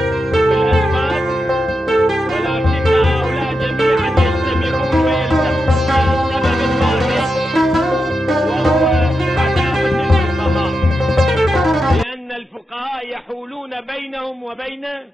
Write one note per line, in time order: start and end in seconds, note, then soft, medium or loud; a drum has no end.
0.00 1.46 C2 medium
0.00 1.97 G2 medium
0.00 0.45 C3 medium
0.00 0.33 A#4 medium
0.12 0.30 C5 soft
0.32 0.73 A4 medium
0.32 tabla tin medium
0.32 tabla ge medium
0.45 0.95 C3 medium
0.51 0.69 C5 soft
0.51 tabla na medium
0.71 1.09 G4 medium
0.71 tabla na medium
0.71 tabla ge medium
0.90 1.08 C5 soft
0.90 tabla ge medium
0.95 2.48 C3 medium
1.10 1.64 F4 medium
1.10 tabla te medium
1.29 1.47 C5 soft
1.29 tabla te medium
1.47 3.48 C2 medium
1.47 1.67 C5 soft
1.47 tabla na medium
1.68 1.86 C5 soft
1.68 tabla ke medium
1.87 2.07 A4 medium
1.87 tabla tin medium
1.97 3.97 G2 medium
2.09 2.28 G4 medium
2.27 2.45 F4 medium
2.27 tabla tin medium
2.45 2.98 C3 medium
2.45 2.64 C5 soft
2.45 tabla na medium
2.64 2.83 C5 soft
2.64 tabla na medium
2.64 tabla ge medium
2.84 3.03 A4 medium
2.84 tabla ge soft
2.98 4.66 C3 medium
3.03 3.23 G4 medium
3.03 tabla tin medium
3.03 tabla ge medium
3.22 3.40 F4 medium
3.22 tabla na medium
3.41 3.59 C5 soft
3.41 tabla te medium
3.49 5.65 C2 medium
3.49 tabla te medium
3.60 3.78 C5 soft
3.60 tabla ke medium
3.70 tabla te medium
3.79 3.97 A4 loud
3.79 tabla te medium
3.90 tabla te medium
3.97 4.16 G2 medium
3.97 4.16 G4 medium
3.97 tabla ke medium
4.08 tabla te medium
4.16 6.14 G2 medium
4.16 4.70 F4 medium
4.16 4.24 C5 soft
4.16 tabla na loud
4.16 tabla ge medium
4.25 4.33 C5 soft
4.35 4.42 C5 soft
4.44 4.62 C5 soft
4.54 tabla tin medium
4.54 tabla ge medium
4.64 5.16 C3 medium
4.64 4.72 C5 soft
4.73 4.82 C5 soft
4.73 tabla na medium
4.83 5.01 C5 soft
4.83 tabla ke medium
4.92 5.30 D#4 medium
4.92 tabla tin medium
4.92 tabla ge medium
5.11 5.20 C5 soft
5.11 tabla na medium
5.16 6.64 C3 medium
5.21 5.38 C5 soft
5.30 5.65 D4 medium
5.30 tabla na medium
5.30 tabla ge medium
5.39 5.48 C5 soft
5.49 5.56 C5 soft
5.49 tabla ge medium
5.58 5.75 C5 soft
5.65 7.60 C2 medium
5.65 tabla na medium
5.65 tabla ge medium
5.69 5.87 C4 medium
5.77 5.94 C5 soft
5.87 6.45 C4 medium
5.87 tabla te medium
5.96 6.03 C5 soft
5.96 tabla ge medium
6.04 6.12 C5 soft
6.04 tabla tin medium
6.04 tabla ge medium
6.13 8.09 G2 medium
6.13 6.22 C5 soft
6.23 6.30 C5 soft
6.31 6.50 C5 soft
6.43 6.81 A#3 medium
6.43 tabla tin medium
6.43 tabla ge medium
6.51 6.60 C5 soft
6.61 7.12 C3 medium
6.61 6.68 C5 soft
6.61 tabla na medium
6.70 6.88 C5 soft
6.70 tabla ke medium
6.81 7.00 A3 loud
6.81 tabla na medium
6.81 tabla ge medium
6.99 7.19 A#3 loud
6.99 tabla ge medium
7.08 7.25 C5 soft
7.12 8.56 C3 medium
7.17 7.56 C4 loud
7.17 tabla na medium
7.26 7.36 C5 soft
7.35 7.44 C5 soft
7.35 tabla na medium
7.45 7.62 C5 soft
7.54 7.74 D#4 loud
7.54 tabla te medium
7.60 9.53 C2 medium
7.60 tabla te medium
7.73 8.08 F4 loud
7.73 tabla ke medium
7.82 7.90 C5 soft
7.82 tabla te medium
7.92 8.00 C5 soft
7.92 tabla tin medium
8.01 8.09 C5 soft
8.10 10.01 G2 medium
8.10 8.27 C5 soft
8.28 8.64 D4 medium
8.28 tabla tin medium
8.47 8.55 C5 soft
8.56 9.05 C3 medium
8.56 8.73 C5 soft
8.64 9.21 D#4 loud
8.64 tabla na medium
8.64 tabla ge medium
8.74 8.82 C5 soft
8.83 8.91 C5 soft
8.83 tabla te medium
8.92 9.00 C5 soft
8.92 tabla ge medium
9.01 9.09 C5 soft
9.01 tabla tin medium
9.01 tabla ge medium
9.05 10.48 C3 medium
9.10 9.27 C5 soft
9.19 9.37 F4 medium
9.28 9.45 C5 soft
9.37 9.56 G4 loud
9.37 tabla na medium
9.37 tabla ge medium
9.46 9.63 C5 soft
9.54 11.43 C2 medium
9.54 9.74 F4 loud
9.54 tabla ge medium
9.65 9.82 C5 soft
9.73 10.11 G4 loud
9.73 tabla te medium
9.83 10.00 C5 soft
9.83 tabla te medium
9.92 tabla ke medium
10.01 11.89 G2 medium
10.01 10.18 C5 soft
10.01 tabla te medium
10.10 10.61 F4 medium
10.10 tabla na loud
10.10 tabla ge loud
10.19 10.28 C5 soft
10.29 10.37 C5 soft
10.38 10.46 C5 soft
10.46 10.96 C3 medium
10.46 10.54 C5 soft
10.46 tabla tin medium
10.46 tabla ge medium
10.55 10.63 C5 soft
10.64 10.72 C5 soft
10.73 10.90 C5 soft
10.82 tabla tin medium
10.82 tabla ge medium
10.91 10.99 C5 soft
10.96 12.03 C3 medium
11.00 11.07 C5 soft
11.00 tabla na medium
11.08 11.17 C5 soft
11.08 tabla ke medium
11.17 11.27 C5 loud
11.17 tabla na medium
11.17 tabla ge medium
11.28 11.36 A#4 loud
11.35 11.45 A4 loud
11.35 tabla te medium
11.43 12.03 C2 medium
11.43 11.55 G4 loud
11.43 tabla ge medium
11.54 11.64 F4 loud
11.54 tabla na medium
11.54 tabla ge medium
11.64 11.73 D#4 medium
11.73 11.81 D4 medium
11.82 11.90 C4 loud
11.90 12.03 G2 medium
11.90 11.99 A#3 medium
11.90 tabla tin medium
11.90 tabla ge medium
11.99 12.03 A3 medium